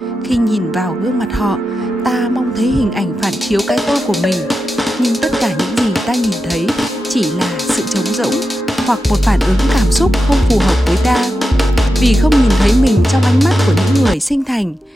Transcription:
0.00 0.30 G3 medium
0.00 0.30 A#3 medium
0.00 0.30 C4 medium
0.00 0.30 F4 medium
0.00 0.30 A4 medium
0.32 3.21 G3 medium
0.32 3.21 A#3 medium
0.32 3.21 C4 medium
0.32 3.21 F4 medium
0.32 3.21 A4 loud
3.23 6.12 A#3 medium
3.23 6.12 C#4 medium
3.23 6.12 D#4 medium
3.23 6.12 G#4 medium
3.23 6.12 C5 loud
3.23 open hi-hat medium
3.33 closed hi-hat soft
3.41 open hi-hat medium
3.59 open hi-hat medium
3.69 3.85 D#5 medium
3.78 snare soft
3.78 open hi-hat medium
3.87 snare soft
3.96 open hi-hat medium
4.14 open hi-hat medium
4.24 4.45 C#5 medium
4.32 open hi-hat medium
4.50 snare soft
4.50 open hi-hat medium
4.68 open hi-hat medium
4.78 snare soft
4.87 snare soft
4.87 open hi-hat medium
5.05 open hi-hat medium
5.15 closed hi-hat soft
5.23 5.51 C#5 medium
5.23 open hi-hat medium
5.33 snare soft
5.41 open hi-hat medium
5.59 snare soft
5.59 open hi-hat medium
5.78 snare medium
5.78 open hi-hat medium
5.96 snare medium
5.96 open hi-hat medium
6.14 9.03 A#3 medium
6.14 9.03 C#4 medium
6.14 9.03 D#4 medium
6.14 9.03 G#4 medium
6.14 9.03 C5 loud
6.14 open hi-hat medium
6.24 closed hi-hat soft
6.32 open hi-hat medium
6.50 open hi-hat medium
6.68 snare loud
6.68 open hi-hat medium
6.78 snare medium
6.78 open hi-hat medium
6.83 snare medium
6.83 open hi-hat medium
6.87 open hi-hat medium
7.05 open hi-hat medium
7.23 open hi-hat medium
7.41 snare soft
7.41 open hi-hat medium
7.59 open hi-hat medium
7.69 snare soft
7.77 open hi-hat medium
7.87 closed hi-hat soft
7.96 open hi-hat medium
8.06 open hi-hat medium
8.14 closed hi-hat soft
8.24 open hi-hat medium
8.32 open hi-hat medium
8.42 closed hi-hat soft
8.50 open hi-hat medium
8.68 snare loud
8.68 open hi-hat medium
8.78 snare medium
8.78 open hi-hat medium
8.86 open hi-hat medium
9.05 10.04 G1 medium
9.05 kick loud
9.05 open hi-hat medium
9.15 closed hi-hat soft
9.23 open hi-hat medium
9.33 10.48 G3 medium
9.33 10.48 A#3 medium
9.33 10.48 C4 medium
9.33 10.48 F4 medium
9.33 10.48 A4 medium
9.41 snare loud
9.41 open hi-hat medium
9.59 snare soft
9.59 open hi-hat medium
9.69 snare soft
9.77 open hi-hat medium
9.96 kick medium
9.96 open hi-hat medium
10.06 10.40 G1 medium
10.14 snare loud
10.14 open hi-hat medium
10.32 snare soft
10.32 open hi-hat medium
10.42 10.70 G1 loud
10.50 kick loud
10.50 open hi-hat medium
10.60 snare soft
10.69 11.13 C2 medium
10.69 snare soft
10.69 open hi-hat medium
10.78 11.94 G3 medium
10.78 11.94 A#3 medium
10.78 11.94 C4 medium
10.78 11.94 F4 medium
10.78 11.94 A4 loud
10.87 snare loud
10.87 open hi-hat medium
10.97 closed hi-hat soft
11.05 kick medium
11.05 open hi-hat medium
11.15 snare soft
11.23 open hi-hat medium
11.41 snare medium
11.41 open hi-hat medium
11.51 11.76 G1 medium
11.59 snare loud
11.59 open hi-hat medium
11.78 12.85 G1 medium
11.78 snare loud
11.78 open hi-hat medium
11.87 kick medium
11.96 kick loud
11.96 open hi-hat medium
12.06 closed hi-hat soft
12.14 open hi-hat medium
12.24 13.39 G3 medium
12.24 13.39 A#3 medium
12.24 13.39 C4 medium
12.24 13.39 F4 medium
12.24 13.39 A4 loud
12.32 snare loud
12.32 open hi-hat medium
12.50 snare soft
12.50 open hi-hat medium
12.60 snare soft
12.68 open hi-hat medium
12.87 kick medium
12.87 open hi-hat medium
12.97 13.06 D2 medium
13.05 14.07 G2 medium
13.05 snare loud
13.05 open hi-hat medium
13.23 snare medium
13.23 open hi-hat medium
13.41 kick loud
13.41 open hi-hat medium
13.51 snare soft
13.59 snare soft
13.59 open hi-hat medium
13.69 14.14 G3 medium
13.69 14.14 A#3 medium
13.69 14.14 C4 medium
13.69 14.14 F4 medium
13.69 14.14 A4 loud
13.77 snare loud
13.77 open hi-hat medium
13.87 closed hi-hat soft
13.95 kick medium
13.95 open hi-hat medium
14.05 14.14 F1 medium
14.05 snare soft

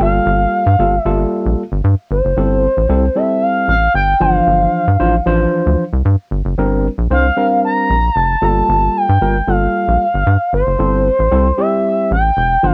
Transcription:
0.00 0.20 G1 loud
0.00 0.64 G3 medium
0.00 0.64 A#3 medium
0.00 0.64 F4 medium
0.00 0.64 A4 medium
0.00 1.00 F5 loud
0.26 0.46 G1 loud
0.66 0.76 G2 medium
0.79 0.99 G1 medium
0.79 0.94 G3 medium
0.79 0.94 A#3 medium
0.79 0.94 F4 medium
0.79 0.94 A4 medium
1.00 1.55 E5 loud
1.05 1.25 G1 medium
1.05 1.62 G3 medium
1.05 1.62 A#3 medium
1.05 1.62 F4 medium
1.05 1.62 A4 loud
1.46 1.55 A#1 medium
1.72 1.81 G1 medium
1.84 1.95 G2 loud
2.11 2.21 G1 loud
2.11 3.18 C5 medium
2.25 2.34 F#1 medium
2.37 2.68 G1 loud
2.37 2.65 G3 medium
2.37 2.65 C4 medium
2.37 2.66 E4 medium
2.37 2.66 A4 medium
2.77 2.87 A1 medium
2.89 3.09 C2 medium
2.89 3.04 G3 medium
2.89 3.04 C4 medium
2.89 3.05 E4 medium
2.89 3.05 A4 medium
3.16 3.72 G3 medium
3.16 3.73 C4 medium
3.16 3.73 E4 medium
3.16 3.73 A4 medium
3.16 3.44 E5 medium
3.42 3.68 F5 loud
3.68 3.88 A1 medium
3.68 3.93 F5 loud
3.95 4.15 G1 medium
3.95 4.23 G5 loud
4.20 4.41 G1 loud
4.20 4.85 E3 medium
4.20 4.85 F3 medium
4.20 4.85 D4 medium
4.20 4.85 C5 medium
4.20 5.79 F5 loud
4.47 4.67 G1 loud
4.88 4.97 G2 medium
4.99 5.20 A1 medium
4.99 5.15 F3 medium
4.99 5.15 D4 medium
4.99 5.15 E4 medium
4.99 5.15 C5 loud
5.26 5.46 A1 medium
5.26 5.83 E3 medium
5.26 5.83 F3 medium
5.26 5.83 D4 medium
5.26 5.83 C5 loud
5.66 5.76 D2 medium
5.93 6.02 C2 medium
6.05 6.16 G2 medium
6.31 6.42 G1 medium
6.45 6.55 F#1 medium
6.58 6.89 G1 loud
6.58 6.86 G3 medium
6.58 6.86 C4 medium
6.58 6.86 D4 medium
6.58 6.87 A#4 medium
6.98 7.08 A#1 medium
7.10 7.31 C2 medium
7.10 7.25 G3 medium
7.10 7.25 C4 medium
7.10 7.26 D4 medium
7.10 7.26 C5 medium
7.10 7.60 F5 loud
7.37 7.93 G3 medium
7.37 7.93 C4 medium
7.37 7.94 D4 medium
7.37 7.94 A#4 medium
7.65 8.16 A#5 loud
7.90 8.10 A#1 medium
8.16 8.36 F1 medium
8.16 8.44 A5 loud
8.42 8.62 G1 loud
8.42 9.06 G3 medium
8.42 9.06 A#3 medium
8.42 9.06 F4 medium
8.42 9.06 A4 medium
8.42 8.99 A5 loud
8.69 8.89 G1 loud
8.97 9.51 G5 loud
9.09 9.18 G2 medium
9.21 9.41 G1 medium
9.21 9.36 G3 medium
9.21 9.36 A#3 medium
9.21 9.36 F4 medium
9.21 9.36 A#4 medium
9.47 9.68 G1 medium
9.47 10.04 G3 medium
9.47 10.04 A#3 medium
9.47 10.04 F4 medium
9.47 10.04 A4 medium
9.47 10.54 F5 loud
9.88 9.97 A#1 medium
10.14 10.24 G1 medium
10.27 10.37 G2 loud
10.53 10.64 G1 medium
10.53 11.62 C5 loud
10.67 10.76 F#1 medium
10.79 11.10 G1 loud
10.79 11.07 G3 medium
10.79 11.07 C4 medium
10.79 11.08 E4 medium
10.79 11.08 A4 medium
11.19 11.29 A1 medium
11.31 11.52 C2 medium
11.31 11.46 G3 medium
11.31 11.46 C4 medium
11.31 11.46 E4 medium
11.31 11.47 A4 medium
11.58 12.14 G3 medium
11.58 12.15 C4 medium
11.58 12.15 E4 medium
11.58 12.15 G4 medium
11.58 12.12 E5 medium
12.11 12.31 A1 medium
12.11 12.67 G5 loud
12.37 12.57 E1 medium
12.63 12.74 G1 medium
12.63 12.74 E3 medium
12.63 12.74 F3 medium
12.63 12.74 D4 medium
12.63 12.74 C5 medium
12.63 12.74 F5 medium

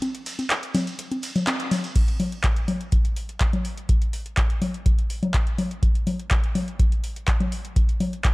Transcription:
0.02 closed hi-hat medium
0.02 ride medium
0.02 high conga medium
0.02 shekere soft
0.15 closed hi-hat soft
0.26 open hi-hat loud
0.26 ride medium
0.26 shekere loud
0.39 closed hi-hat soft
0.39 high conga soft
0.39 shekere medium
0.50 clap loud
0.50 closed hi-hat loud
0.50 ride medium
0.50 shekere soft
0.63 closed hi-hat soft
0.74 open hi-hat loud
0.74 ride medium
0.74 high conga medium
0.74 low conga loud
0.74 shekere medium
0.87 closed hi-hat soft
0.87 shekere medium
0.99 closed hi-hat loud
0.99 ride medium
0.99 shekere soft
1.11 closed hi-hat soft
1.11 high conga soft
1.23 open hi-hat loud
1.23 ride medium
1.23 shekere medium
1.36 closed hi-hat soft
1.36 low conga medium
1.36 shekere medium
1.47 clap loud
1.47 closed hi-hat loud
1.47 ride medium
1.47 high conga medium
1.47 shekere soft
1.60 closed hi-hat soft
1.71 open hi-hat loud
1.71 ride medium
1.71 low conga medium
1.71 shekere medium
1.84 closed hi-hat soft
1.84 shekere medium
1.96 kick loud
1.96 closed hi-hat medium
1.96 crash medium
2.08 closed hi-hat soft
2.20 open hi-hat loud
2.20 low conga medium
2.32 closed hi-hat soft
2.44 kick loud
2.44 clap loud
2.44 closed hi-hat medium
2.56 closed hi-hat soft
2.68 open hi-hat loud
2.68 low conga medium
2.81 closed hi-hat soft
2.92 kick loud
2.92 closed hi-hat medium
3.05 closed hi-hat soft
3.16 open hi-hat loud
3.29 closed hi-hat soft
3.40 kick loud
3.40 clap loud
3.40 closed hi-hat medium
3.53 closed hi-hat soft
3.53 low conga medium
3.65 open hi-hat loud
3.77 closed hi-hat soft
3.89 kick loud
3.89 closed hi-hat medium
4.02 closed hi-hat soft
4.13 open hi-hat loud
4.26 closed hi-hat soft
4.37 kick loud
4.37 clap loud
4.37 closed hi-hat medium
4.50 closed hi-hat soft
4.62 open hi-hat loud
4.62 low conga medium
4.74 closed hi-hat soft
4.86 kick loud
4.86 closed hi-hat medium
4.99 closed hi-hat soft
5.10 open hi-hat loud
5.23 closed hi-hat soft
5.23 low conga medium
5.34 kick loud
5.34 clap loud
5.34 closed hi-hat medium
5.47 closed hi-hat soft
5.58 open hi-hat loud
5.58 low conga medium
5.71 closed hi-hat soft
5.83 kick loud
5.83 closed hi-hat medium
5.95 closed hi-hat soft
6.07 open hi-hat loud
6.07 low conga medium
6.19 closed hi-hat soft
6.31 kick loud
6.31 clap loud
6.31 closed hi-hat medium
6.44 closed hi-hat soft
6.55 open hi-hat loud
6.55 low conga loud
6.68 closed hi-hat soft
6.79 kick loud
6.79 closed hi-hat medium
6.92 closed hi-hat soft
7.04 open hi-hat loud
7.16 closed hi-hat soft
7.28 kick loud
7.28 clap loud
7.28 closed hi-hat medium
7.40 closed hi-hat soft
7.40 low conga medium
7.52 open hi-hat loud
7.65 closed hi-hat soft
7.76 kick loud
7.76 closed hi-hat medium
7.89 closed hi-hat soft
8.00 open hi-hat loud
8.00 low conga medium
8.13 closed hi-hat soft
8.24 kick loud
8.24 clap loud
8.24 closed hi-hat medium

